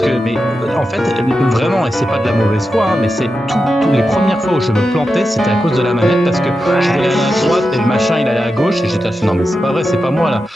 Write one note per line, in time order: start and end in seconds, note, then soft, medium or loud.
0.02 0.23 A2 medium
0.02 0.23 D5 medium
0.35 0.55 B2 medium
0.35 0.55 C#5 medium
0.67 0.87 G2 medium
0.67 0.87 B4 medium
0.98 1.18 A#2 medium
0.98 1.18 A#4 loud
1.31 1.50 B2 medium
1.31 1.50 F#4 medium
1.61 1.81 A#2 medium
1.61 1.81 A#4 medium
1.93 2.13 G2 medium
1.93 2.08 B4 medium
2.08 2.24 C#5 medium
2.25 2.44 F#2 medium
2.25 2.40 D5 medium
2.40 2.60 B4 medium
2.57 2.76 G2 medium
2.72 2.87 C#5 medium
2.87 3.06 A2 medium
2.87 3.48 D5 medium
3.18 3.33 B2 medium
3.34 3.49 C#3 medium
3.50 3.65 C#3 medium
3.50 3.70 F#5 medium
3.66 3.81 C#4 medium
3.81 4.01 A3 medium
3.81 3.97 E5 medium
3.97 4.12 D5 medium
4.11 4.32 G#3 medium
4.11 4.73 C#5 medium
4.43 4.63 F#3 medium
4.75 4.95 B3 loud
4.75 4.95 B4 medium
5.07 5.27 A3 loud
5.07 5.27 C#5 medium
5.38 5.58 G#3 loud
5.38 5.58 D5 medium
5.71 5.90 F#3 medium
5.71 5.90 B4 medium
6.02 6.22 F3 loud
6.02 6.21 C#5 medium
6.34 6.53 C#3 medium
6.34 6.53 D5 medium
6.65 6.86 F3 medium
6.65 6.85 C#5 medium
6.98 7.13 F#3 medium
6.98 7.18 B4 medium
7.14 7.30 G#3 medium
7.30 7.45 A3 medium
7.30 7.50 A4 medium
7.46 7.65 F#3 medium
7.62 7.81 B4 medium
7.78 7.93 G#3 medium
7.94 8.56 A3 medium
7.94 8.14 C#5 medium
8.26 8.41 D5 medium
8.41 8.57 E5 medium
8.57 9.20 F3 medium
8.57 8.73 D5 medium
8.73 8.89 C#5 medium
8.90 9.10 B4 medium
9.22 9.37 F3 medium
9.22 9.42 A4 medium
9.38 9.53 F#3 medium
9.52 9.68 G#3 medium
9.52 9.72 G#4 medium
9.69 9.84 F#3 medium
9.85 10.04 F3 medium
9.85 10.05 C#5 medium
10.17 10.36 G#3 medium
10.17 10.36 B4 medium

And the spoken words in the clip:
Ouais, que, mais en fait, vraiment, et c'est pas de la mauvaise foi, hein, mais c'est tout, tout, les premières fois où je me plantais, c'était à cause de la manette parce que je voulais aller à droite et le machin il allait à gauche et j'étais non mais c'est pas vrai, c'est pas moi là.